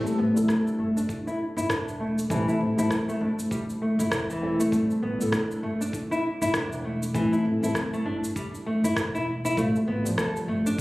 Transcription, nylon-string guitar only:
0.18 0.35 B3 medium
0.49 0.78 D4 medium
0.79 0.96 A3 medium
0.97 1.08 D4 medium
1.27 1.39 E4 loud
1.57 1.69 E4 medium
1.70 1.99 D4 medium
2.00 2.17 A3 medium
2.30 2.46 E3 loud
2.48 2.60 E4 medium
2.79 2.90 E4 medium
3.09 3.20 A3 medium
3.21 3.31 D4 medium
3.51 3.62 G3 medium
3.82 3.99 A3 medium
3.99 4.28 E4 medium
4.30 4.58 E3 medium
4.60 4.71 A3 medium
4.72 4.89 A3 loud
5.03 5.20 B3 medium
5.33 5.62 D4 medium
5.63 5.80 A3 medium
5.81 5.93 D4 medium
6.11 6.23 E4 loud
6.42 6.54 E4 loud
6.54 6.83 D4 medium
6.84 7.02 A3 medium
7.14 7.31 E3 loud
7.32 7.44 E4 medium
7.63 7.75 E4 medium
7.93 8.05 A3 medium
8.06 8.16 D4 medium
8.36 8.46 G3 medium
8.66 8.83 A3 medium
8.84 8.96 E4 medium
9.15 9.26 E4 medium
9.45 9.56 E4 medium
9.57 9.74 A3 loud
9.88 10.05 B3 medium
10.18 10.35 A4 medium
10.48 10.65 A3 medium
10.66 10.78 D4 medium

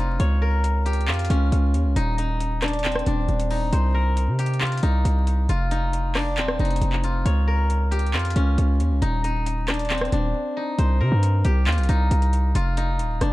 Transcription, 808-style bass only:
0.00 0.18 F1 loud
0.20 1.09 C#2 loud
1.08 1.29 F2 loud
1.30 1.51 C#2 loud
1.52 1.76 C#2 loud
1.74 1.87 D#2 loud
1.85 1.96 C#2 loud
1.96 3.03 D#1 loud
3.07 3.28 D#1 loud
3.29 3.71 D#1 loud
3.73 4.29 C2 loud
4.28 4.80 C3 loud
4.83 5.04 C2 loud
5.05 5.47 C2 loud
5.49 6.39 F1 loud
6.37 6.58 D#1 loud
6.59 6.81 F1 loud
6.81 7.24 F1 loud
7.26 8.15 C#2 loud
8.14 8.35 F2 loud
8.36 8.57 C#2 loud
8.58 8.82 C#2 loud
8.80 8.93 D#2 loud
8.91 9.02 C#2 loud
9.02 10.08 D#1 loud
10.12 10.34 D#1 loud
10.79 11.02 C2 loud
11.01 11.11 C3 loud
11.12 11.43 G2 loud
11.45 11.68 C2 loud
11.67 11.79 D#2 loud
11.78 11.88 C2 loud
11.89 12.10 C2 loud
12.11 12.53 C2 loud
12.55 13.01 F1 loud
12.99 13.20 D#1 loud
13.21 13.32 F1 loud

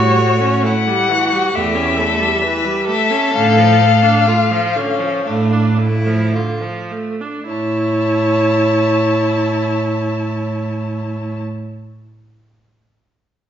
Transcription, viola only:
0.00 0.18 G3 medium
0.16 0.42 A3 medium
0.40 0.65 C#4 medium
0.64 0.89 A3 medium
0.87 1.11 G3 medium
1.09 1.34 E3 medium
1.32 1.53 G3 medium
1.54 1.77 A3 medium
1.75 1.99 C#4 medium
1.97 2.21 A3 medium
2.20 2.44 G3 medium
2.43 2.66 E3 medium
2.65 2.89 G3 medium
2.88 3.12 A3 medium
3.11 3.34 C#4 medium
3.34 3.59 D3 loud
3.58 3.82 F3 medium
3.80 4.04 A3 medium
4.03 4.28 D4 medium
4.27 4.53 A3 medium
4.52 4.77 F3 medium
4.76 5.01 D3 medium
5.00 5.26 F3 medium
5.27 5.54 A3 medium
5.53 5.80 D4 medium
5.78 6.08 A3 medium
6.07 6.35 F3 medium
6.33 6.63 D3 medium
6.62 6.93 F3 medium
6.92 7.23 A3 medium
7.21 7.46 D4 medium
7.46 11.41 E4 medium

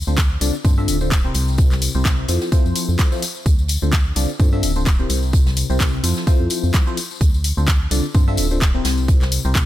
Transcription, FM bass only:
0.07 0.38 D2 medium
0.41 0.51 C2 loud
0.65 0.90 G2 loud
0.88 1.31 D1 medium
1.35 1.67 C2 medium
1.71 1.89 C2 medium
1.95 2.25 C2 medium
2.29 2.39 F2 loud
2.65 2.73 F2 medium
2.89 2.97 F2 medium
3.46 3.78 D2 loud
3.82 4.13 D2 medium
4.16 4.26 C2 loud
4.40 4.65 G2 medium
4.63 5.06 D1 medium
5.10 5.42 C2 medium
5.46 5.64 C2 medium
5.70 6.00 C2 medium
6.04 6.14 F2 loud
6.40 6.48 F2 medium
6.64 6.72 F2 loud
7.21 7.53 D2 medium
7.57 7.88 D2 medium
7.91 8.01 C2 loud
8.15 8.40 G2 medium
8.38 8.81 D1 medium
8.85 9.17 C2 medium
9.21 9.39 C2 medium
9.45 9.65 C2 medium

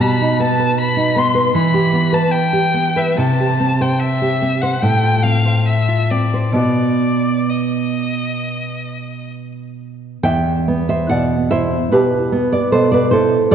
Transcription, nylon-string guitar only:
0.00 1.50 B2 medium
0.21 0.52 D#4 medium
0.40 0.71 B3 medium
0.59 1.20 B4 medium
0.97 1.28 D#4 medium
1.16 1.47 B3 medium
1.35 1.54 B4 medium
1.55 3.16 E3 medium
1.74 2.05 G4 soft
1.93 2.24 B3 medium
2.13 2.80 B4 medium
2.53 2.89 G4 medium
2.74 3.11 B3 medium
2.96 3.19 B4 medium
3.18 4.78 C3 medium
3.40 3.74 G4 medium
3.60 3.93 C4 medium
3.81 4.45 C5 medium
4.22 4.54 G4 medium
4.42 4.74 C4 medium
4.63 4.83 C5 soft
4.82 6.54 A2 medium
5.03 5.37 F4 soft
5.24 5.58 C4 soft
5.45 6.16 C5 soft
5.88 6.25 F4 soft
6.11 6.48 C4 soft
6.34 6.58 C5 medium
6.52 10.17 B2 medium
6.52 10.17 B3 soft
6.52 10.18 F#4 soft
10.23 11.88 E2 medium
10.23 10.85 E5 medium
10.23 10.86 G5 loud
10.68 11.35 B3 medium
10.89 11.09 C5 medium
10.89 11.10 E5 loud
11.09 11.76 B2 medium
11.09 11.49 D5 medium
11.09 11.50 F#5 loud
11.51 12.16 E4 medium
11.51 11.89 C5 medium
11.51 11.90 E5 medium
11.92 12.56 B2 medium
11.92 12.49 G4 medium
11.92 12.50 B4 loud
12.32 12.97 B3 medium
12.52 12.72 B4 medium
12.52 12.72 D5 medium
12.72 13.37 B2 medium
12.72 12.91 A4 medium
12.72 12.91 C5 loud
12.92 13.12 B4 medium
12.92 13.11 D5 medium
13.11 13.53 E4 medium
13.11 13.50 A4 medium
13.11 13.51 C5 medium
13.51 13.55 F#2 loud
13.51 13.55 D5 loud

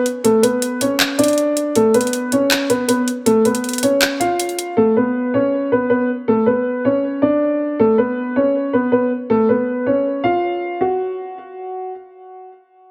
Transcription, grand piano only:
0.24 0.42 A3 medium
0.24 0.41 A4 loud
0.43 0.79 B3 medium
0.43 0.78 B4 medium
0.81 1.17 C#4 medium
0.81 1.17 C#5 medium
1.18 1.72 D4 medium
1.18 1.72 D5 medium
1.76 1.93 A3 medium
1.76 1.93 A4 loud
1.94 2.30 B3 medium
1.94 2.30 B4 medium
2.32 2.68 C#4 medium
2.32 2.68 C#5 medium
2.70 2.87 B3 medium
2.70 2.87 B4 medium
2.88 3.06 B3 medium
2.88 3.05 B4 medium
3.26 3.44 A3 medium
3.26 3.43 A4 loud
3.45 3.81 B3 medium
3.45 3.81 B4 medium
3.83 4.19 C#4 medium
3.83 4.18 C#5 medium
4.20 4.74 F4 medium
4.20 4.73 F5 medium
4.77 4.94 A3 medium
4.77 4.94 A4 loud
4.97 5.32 B3 medium
4.97 5.32 B4 medium
5.34 5.70 C#4 medium
5.34 5.69 C#5 medium
5.72 5.89 B3 medium
5.72 5.88 B4 medium
5.90 6.07 B3 medium
5.90 6.07 B4 medium
6.28 6.45 A3 medium
6.28 6.45 A4 loud
6.46 6.83 B3 medium
6.46 6.82 B4 medium
6.85 7.21 C#4 medium
6.85 7.20 C#5 medium
7.22 7.76 D4 medium
7.22 7.75 D5 medium
7.80 7.97 A3 medium
7.80 7.96 A4 loud
7.98 8.34 B3 medium
7.98 8.34 B4 medium
8.36 8.72 C#4 medium
8.36 8.71 C#5 medium
8.73 8.91 B3 medium
8.73 8.90 B4 medium
8.92 9.09 B3 medium
8.92 9.09 B4 medium
9.30 9.47 A3 medium
9.30 9.47 A4 loud
9.49 9.85 B3 medium
9.49 9.84 B4 medium
9.86 10.22 C#4 medium
9.86 10.22 C#5 medium
10.24 10.78 F4 medium
10.24 10.77 F5 medium
10.81 11.90 F#4 medium

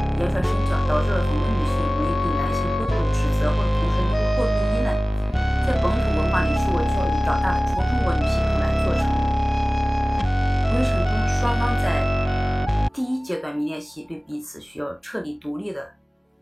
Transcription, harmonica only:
0.44 0.52 F#4 soft
0.44 0.51 A4 soft
0.44 0.87 C#5 medium
0.86 1.70 C5 medium
1.68 2.90 C#5 medium
2.91 3.00 E4 medium
2.91 3.00 A4 medium
2.91 4.15 C5 medium
4.14 5.05 D#5 medium
5.35 5.77 F#5 medium
5.76 6.59 E5 medium
6.57 7.79 G#5 medium
7.80 8.17 F#5 medium
8.21 9.03 E5 medium
9.01 10.26 G#5 medium
10.25 10.66 F#5 medium
10.65 11.05 E5 medium
11.05 11.43 F#5 medium
11.46 11.89 F#5 medium
11.87 12.26 E5 medium
12.26 12.64 F#5 medium
12.67 12.89 G#5 medium

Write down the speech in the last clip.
言传身教，导致了很多女性容易对男性过度的指责，或者同时又过度依赖。在本土文化里受过教育长大的纯中国女性很难做成。微尘中，双方在第一阶段迷恋期对彼此需要彻底独立的